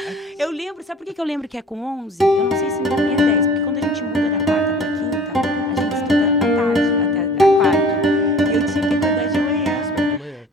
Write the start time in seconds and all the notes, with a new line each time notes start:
Already playing: G4
2.20 G4
2.51 D#4
2.85 D4
2.90 C4
2.97 D4
3.18 D4
3.82 D#4
4.15 D4
4.40 D4
4.47 D#4
4.80 D4
5.12 D#4
5.35 C4
5.43 D4
5.77 C4 D4
5.91 C4
6.10 D4
6.41 A#3
6.75 D4
7.40 G4
7.64 D4
7.73 D#4
8.04 D4
8.38 D4
8.46 D4
8.54 D4
8.61 D4
8.68 D4
8.75 D4
8.82 D4
8.91 D4
9.02 D#4
9.34 D4
9.66 D#4
9.97 D4